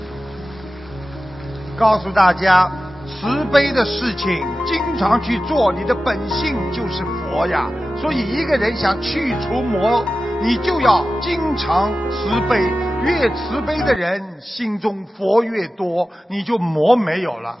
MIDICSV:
0, 0, Header, 1, 5, 480
1, 0, Start_track
1, 0, Key_signature, -5, "major"
1, 0, Tempo, 779221
1, 74, Time_signature, 4, 2, 24, 8
1, 2953, Tempo, 750939
1, 8811, End_track
2, 0, Start_track
2, 0, Title_t, "Cello"
2, 0, Program_c, 0, 42
2, 64, Note_on_c, 0, 51, 44
2, 1851, Note_off_c, 0, 51, 0
2, 1999, Note_on_c, 0, 61, 74
2, 2240, Note_on_c, 0, 63, 69
2, 2249, Note_off_c, 0, 61, 0
2, 2478, Note_off_c, 0, 63, 0
2, 2482, Note_on_c, 0, 65, 74
2, 3437, Note_on_c, 0, 61, 70
2, 3446, Note_off_c, 0, 65, 0
2, 3680, Note_on_c, 0, 63, 69
2, 3690, Note_off_c, 0, 61, 0
2, 3920, Note_off_c, 0, 63, 0
2, 3924, Note_on_c, 0, 65, 78
2, 4159, Note_on_c, 0, 66, 76
2, 4169, Note_off_c, 0, 65, 0
2, 4396, Note_on_c, 0, 65, 70
2, 4406, Note_off_c, 0, 66, 0
2, 4635, Note_on_c, 0, 66, 70
2, 4644, Note_off_c, 0, 65, 0
2, 4884, Note_on_c, 0, 65, 75
2, 4893, Note_off_c, 0, 66, 0
2, 5116, Note_on_c, 0, 66, 71
2, 5125, Note_off_c, 0, 65, 0
2, 5359, Note_on_c, 0, 65, 80
2, 5369, Note_off_c, 0, 66, 0
2, 5602, Note_on_c, 0, 63, 71
2, 5612, Note_off_c, 0, 65, 0
2, 5831, Note_on_c, 0, 65, 78
2, 5841, Note_off_c, 0, 63, 0
2, 6080, Note_on_c, 0, 68, 86
2, 6089, Note_off_c, 0, 65, 0
2, 6323, Note_off_c, 0, 68, 0
2, 6325, Note_on_c, 0, 65, 75
2, 6556, Note_on_c, 0, 66, 82
2, 6566, Note_off_c, 0, 65, 0
2, 6797, Note_on_c, 0, 65, 88
2, 6807, Note_off_c, 0, 66, 0
2, 7277, Note_on_c, 0, 68, 91
2, 7287, Note_off_c, 0, 65, 0
2, 7753, Note_on_c, 0, 66, 98
2, 7763, Note_off_c, 0, 68, 0
2, 8226, Note_on_c, 0, 65, 83
2, 8235, Note_off_c, 0, 66, 0
2, 8474, Note_on_c, 0, 63, 82
2, 8484, Note_off_c, 0, 65, 0
2, 8704, Note_off_c, 0, 63, 0
2, 8708, Note_on_c, 0, 58, 85
2, 8811, Note_off_c, 0, 58, 0
2, 8811, End_track
3, 0, Start_track
3, 0, Title_t, "Viola"
3, 0, Program_c, 1, 41
3, 73, Note_on_c, 1, 54, 42
3, 1855, Note_off_c, 1, 54, 0
3, 2011, Note_on_c, 1, 65, 58
3, 2128, Note_on_c, 1, 68, 53
3, 2138, Note_off_c, 1, 65, 0
3, 2248, Note_on_c, 1, 65, 53
3, 2258, Note_off_c, 1, 68, 0
3, 2363, Note_on_c, 1, 68, 52
3, 2372, Note_off_c, 1, 65, 0
3, 2478, Note_off_c, 1, 68, 0
3, 2482, Note_on_c, 1, 65, 56
3, 2601, Note_on_c, 1, 68, 58
3, 2610, Note_off_c, 1, 65, 0
3, 2720, Note_on_c, 1, 65, 57
3, 2730, Note_off_c, 1, 68, 0
3, 2847, Note_on_c, 1, 68, 52
3, 2856, Note_off_c, 1, 65, 0
3, 2954, Note_off_c, 1, 68, 0
3, 2958, Note_on_c, 1, 65, 58
3, 3084, Note_on_c, 1, 68, 53
3, 3094, Note_off_c, 1, 65, 0
3, 3205, Note_on_c, 1, 65, 53
3, 3215, Note_off_c, 1, 68, 0
3, 3325, Note_on_c, 1, 68, 53
3, 3334, Note_off_c, 1, 65, 0
3, 3438, Note_off_c, 1, 68, 0
3, 3442, Note_on_c, 1, 65, 53
3, 3560, Note_on_c, 1, 68, 51
3, 3570, Note_off_c, 1, 65, 0
3, 3679, Note_on_c, 1, 65, 53
3, 3688, Note_off_c, 1, 68, 0
3, 3810, Note_on_c, 1, 68, 55
3, 3820, Note_off_c, 1, 65, 0
3, 3924, Note_off_c, 1, 68, 0
3, 3928, Note_on_c, 1, 65, 63
3, 4053, Note_on_c, 1, 61, 57
3, 4063, Note_off_c, 1, 65, 0
3, 4168, Note_on_c, 1, 65, 58
3, 4178, Note_off_c, 1, 61, 0
3, 4286, Note_on_c, 1, 61, 55
3, 4296, Note_off_c, 1, 65, 0
3, 4405, Note_off_c, 1, 61, 0
3, 4409, Note_on_c, 1, 65, 58
3, 4535, Note_on_c, 1, 61, 57
3, 4545, Note_off_c, 1, 65, 0
3, 4656, Note_on_c, 1, 65, 54
3, 4665, Note_off_c, 1, 61, 0
3, 4780, Note_on_c, 1, 61, 53
3, 4790, Note_off_c, 1, 65, 0
3, 4886, Note_off_c, 1, 61, 0
3, 4890, Note_on_c, 1, 65, 58
3, 5012, Note_on_c, 1, 61, 55
3, 5022, Note_off_c, 1, 65, 0
3, 5136, Note_on_c, 1, 65, 57
3, 5145, Note_off_c, 1, 61, 0
3, 5250, Note_on_c, 1, 61, 52
3, 5260, Note_off_c, 1, 65, 0
3, 5363, Note_off_c, 1, 61, 0
3, 5367, Note_on_c, 1, 65, 54
3, 5489, Note_on_c, 1, 61, 61
3, 5498, Note_off_c, 1, 65, 0
3, 5609, Note_on_c, 1, 65, 58
3, 5618, Note_off_c, 1, 61, 0
3, 5728, Note_on_c, 1, 61, 57
3, 5737, Note_off_c, 1, 65, 0
3, 5830, Note_off_c, 1, 61, 0
3, 5834, Note_on_c, 1, 65, 67
3, 5963, Note_on_c, 1, 68, 63
3, 5973, Note_off_c, 1, 65, 0
3, 6078, Note_on_c, 1, 65, 57
3, 6088, Note_off_c, 1, 68, 0
3, 6200, Note_on_c, 1, 68, 61
3, 6209, Note_off_c, 1, 65, 0
3, 6314, Note_off_c, 1, 68, 0
3, 6318, Note_on_c, 1, 65, 65
3, 6433, Note_on_c, 1, 68, 63
3, 6442, Note_off_c, 1, 65, 0
3, 6553, Note_on_c, 1, 65, 61
3, 6562, Note_off_c, 1, 68, 0
3, 6684, Note_on_c, 1, 68, 61
3, 6693, Note_off_c, 1, 65, 0
3, 6799, Note_off_c, 1, 68, 0
3, 6803, Note_on_c, 1, 65, 59
3, 6915, Note_on_c, 1, 68, 62
3, 6924, Note_off_c, 1, 65, 0
3, 7042, Note_on_c, 1, 65, 65
3, 7051, Note_off_c, 1, 68, 0
3, 7156, Note_on_c, 1, 68, 58
3, 7165, Note_off_c, 1, 65, 0
3, 7273, Note_off_c, 1, 68, 0
3, 7277, Note_on_c, 1, 65, 61
3, 7401, Note_on_c, 1, 68, 61
3, 7410, Note_off_c, 1, 65, 0
3, 7510, Note_on_c, 1, 65, 60
3, 7520, Note_off_c, 1, 68, 0
3, 7639, Note_on_c, 1, 68, 66
3, 7648, Note_off_c, 1, 65, 0
3, 7747, Note_off_c, 1, 68, 0
3, 7751, Note_on_c, 1, 66, 75
3, 7878, Note_on_c, 1, 63, 68
3, 7887, Note_off_c, 1, 66, 0
3, 8007, Note_on_c, 1, 66, 65
3, 8016, Note_off_c, 1, 63, 0
3, 8121, Note_on_c, 1, 63, 70
3, 8131, Note_off_c, 1, 66, 0
3, 8236, Note_off_c, 1, 63, 0
3, 8240, Note_on_c, 1, 66, 73
3, 8361, Note_on_c, 1, 63, 66
3, 8371, Note_off_c, 1, 66, 0
3, 8488, Note_on_c, 1, 66, 67
3, 8498, Note_off_c, 1, 63, 0
3, 8607, Note_on_c, 1, 63, 71
3, 8617, Note_off_c, 1, 66, 0
3, 8722, Note_off_c, 1, 63, 0
3, 8730, Note_on_c, 1, 66, 72
3, 8811, Note_off_c, 1, 66, 0
3, 8811, End_track
4, 0, Start_track
4, 0, Title_t, "Upright piano"
4, 0, Program_c, 2, 0
4, 0, Control_c, 2, 64, 127
4, 0, Note_on_c, 2, 37, 43
4, 0, Note_on_c, 2, 44, 32
4, 0, Note_on_c, 2, 53, 37
4, 0, Note_on_c, 2, 60, 39
4, 66, Note_off_c, 2, 37, 0
4, 66, Note_on_c, 2, 37, 44
4, 69, Note_off_c, 2, 44, 0
4, 86, Control_c, 2, 64, 0
4, 88, Note_off_c, 2, 53, 0
4, 92, Note_off_c, 2, 60, 0
4, 200, Control_c, 2, 64, 127
4, 228, Note_on_c, 2, 54, 34
4, 391, Note_on_c, 2, 63, 32
4, 490, Note_off_c, 2, 54, 0
4, 546, Note_on_c, 2, 49, 29
4, 652, Note_off_c, 2, 63, 0
4, 710, Note_on_c, 2, 63, 30
4, 811, Note_off_c, 2, 49, 0
4, 873, Note_on_c, 2, 49, 30
4, 974, Note_off_c, 2, 63, 0
4, 1015, Note_off_c, 2, 37, 0
4, 1031, Note_on_c, 2, 37, 34
4, 1136, Note_off_c, 2, 49, 0
4, 1196, Note_on_c, 2, 54, 31
4, 1356, Note_on_c, 2, 63, 29
4, 1458, Note_off_c, 2, 54, 0
4, 1521, Note_on_c, 2, 49, 33
4, 1617, Note_off_c, 2, 63, 0
4, 1679, Note_on_c, 2, 63, 35
4, 1780, Note_off_c, 2, 49, 0
4, 1843, Note_on_c, 2, 49, 30
4, 1939, Note_off_c, 2, 63, 0
4, 1975, Note_off_c, 2, 37, 0
4, 1992, Note_on_c, 2, 80, 83
4, 2003, Note_on_c, 2, 37, 65
4, 2004, Note_off_c, 2, 49, 0
4, 2018, Control_c, 2, 64, 0
4, 2104, Control_c, 2, 64, 127
4, 2164, Note_on_c, 2, 53, 48
4, 2325, Note_on_c, 2, 68, 53
4, 2419, Note_off_c, 2, 53, 0
4, 2483, Note_on_c, 2, 65, 54
4, 2569, Note_off_c, 2, 80, 0
4, 2578, Note_off_c, 2, 68, 0
4, 2601, Note_on_c, 2, 84, 78
4, 2642, Note_on_c, 2, 68, 53
4, 2711, Note_off_c, 2, 84, 0
4, 2720, Note_on_c, 2, 82, 85
4, 2735, Note_off_c, 2, 65, 0
4, 2800, Note_on_c, 2, 60, 48
4, 2829, Note_off_c, 2, 82, 0
4, 2833, Note_on_c, 2, 84, 87
4, 2893, Note_off_c, 2, 68, 0
4, 2929, Note_off_c, 2, 37, 0
4, 2944, Note_off_c, 2, 84, 0
4, 2954, Note_on_c, 2, 82, 91
4, 2956, Note_on_c, 2, 44, 54
4, 3054, Note_off_c, 2, 60, 0
4, 3120, Note_on_c, 2, 53, 51
4, 3215, Note_off_c, 2, 44, 0
4, 3282, Note_on_c, 2, 68, 50
4, 3376, Note_off_c, 2, 53, 0
4, 3414, Note_off_c, 2, 82, 0
4, 3435, Note_on_c, 2, 80, 85
4, 3441, Note_on_c, 2, 65, 54
4, 3538, Note_off_c, 2, 68, 0
4, 3603, Note_on_c, 2, 68, 62
4, 3699, Note_off_c, 2, 65, 0
4, 3767, Note_on_c, 2, 60, 53
4, 3861, Note_off_c, 2, 68, 0
4, 3897, Note_off_c, 2, 80, 0
4, 3919, Note_on_c, 2, 82, 92
4, 3923, Note_on_c, 2, 37, 67
4, 3926, Note_off_c, 2, 60, 0
4, 3938, Control_c, 2, 64, 0
4, 4031, Control_c, 2, 64, 127
4, 4084, Note_on_c, 2, 53, 55
4, 4244, Note_on_c, 2, 65, 55
4, 4343, Note_off_c, 2, 53, 0
4, 4380, Note_off_c, 2, 82, 0
4, 4404, Note_on_c, 2, 85, 88
4, 4408, Note_on_c, 2, 58, 53
4, 4503, Note_off_c, 2, 65, 0
4, 4562, Note_on_c, 2, 65, 54
4, 4666, Note_off_c, 2, 58, 0
4, 4726, Note_on_c, 2, 58, 51
4, 4823, Note_off_c, 2, 65, 0
4, 4865, Note_off_c, 2, 37, 0
4, 4885, Note_on_c, 2, 37, 59
4, 4985, Note_off_c, 2, 58, 0
4, 5047, Note_on_c, 2, 53, 51
4, 5205, Note_on_c, 2, 65, 56
4, 5305, Note_off_c, 2, 53, 0
4, 5361, Note_on_c, 2, 58, 66
4, 5463, Note_off_c, 2, 65, 0
4, 5518, Note_on_c, 2, 65, 61
4, 5582, Note_off_c, 2, 85, 0
4, 5619, Note_off_c, 2, 58, 0
4, 5681, Note_on_c, 2, 58, 56
4, 5777, Note_off_c, 2, 65, 0
4, 5818, Note_off_c, 2, 37, 0
4, 5832, Note_on_c, 2, 37, 72
4, 5843, Note_off_c, 2, 58, 0
4, 5844, Note_on_c, 2, 80, 97
4, 5857, Control_c, 2, 64, 0
4, 5970, Control_c, 2, 64, 127
4, 5997, Note_on_c, 2, 56, 61
4, 6156, Note_on_c, 2, 65, 59
4, 6257, Note_off_c, 2, 56, 0
4, 6299, Note_off_c, 2, 80, 0
4, 6320, Note_on_c, 2, 68, 59
4, 6324, Note_on_c, 2, 82, 96
4, 6417, Note_off_c, 2, 65, 0
4, 6482, Note_on_c, 2, 65, 54
4, 6580, Note_off_c, 2, 68, 0
4, 6642, Note_on_c, 2, 60, 58
4, 6741, Note_off_c, 2, 65, 0
4, 6774, Note_off_c, 2, 37, 0
4, 6781, Note_off_c, 2, 82, 0
4, 6802, Note_on_c, 2, 37, 66
4, 6810, Note_on_c, 2, 84, 101
4, 6901, Note_off_c, 2, 60, 0
4, 6959, Note_on_c, 2, 56, 57
4, 7121, Note_on_c, 2, 65, 60
4, 7218, Note_off_c, 2, 56, 0
4, 7275, Note_on_c, 2, 68, 68
4, 7378, Note_off_c, 2, 65, 0
4, 7433, Note_on_c, 2, 65, 69
4, 7535, Note_off_c, 2, 68, 0
4, 7586, Note_on_c, 2, 60, 61
4, 7695, Note_off_c, 2, 65, 0
4, 7737, Note_off_c, 2, 37, 0
4, 7741, Note_off_c, 2, 84, 0
4, 7753, Note_on_c, 2, 37, 80
4, 7756, Note_off_c, 2, 60, 0
4, 7766, Note_on_c, 2, 82, 98
4, 7777, Control_c, 2, 64, 0
4, 7888, Control_c, 2, 64, 127
4, 7912, Note_on_c, 2, 58, 63
4, 8075, Note_on_c, 2, 66, 64
4, 8174, Note_off_c, 2, 58, 0
4, 8219, Note_off_c, 2, 82, 0
4, 8233, Note_on_c, 2, 70, 64
4, 8238, Note_on_c, 2, 80, 105
4, 8334, Note_off_c, 2, 66, 0
4, 8387, Note_on_c, 2, 66, 62
4, 8492, Note_off_c, 2, 70, 0
4, 8543, Note_on_c, 2, 63, 66
4, 8648, Note_off_c, 2, 66, 0
4, 8688, Note_off_c, 2, 37, 0
4, 8691, Note_off_c, 2, 80, 0
4, 8701, Note_on_c, 2, 37, 77
4, 8714, Note_on_c, 2, 78, 100
4, 8805, Note_off_c, 2, 63, 0
4, 8811, Note_off_c, 2, 37, 0
4, 8811, Note_off_c, 2, 78, 0
4, 8811, End_track
5, 0, Start_track
5, 0, Title_t, "Double bass"
5, 0, Program_c, 3, 43
5, 0, Note_on_c, 3, 37, 52
5, 1981, Note_off_c, 3, 37, 0
5, 2003, Note_on_c, 3, 37, 68
5, 5819, Note_off_c, 3, 37, 0
5, 5844, Note_on_c, 3, 37, 73
5, 8811, Note_off_c, 3, 37, 0
5, 8811, End_track
0, 0, End_of_file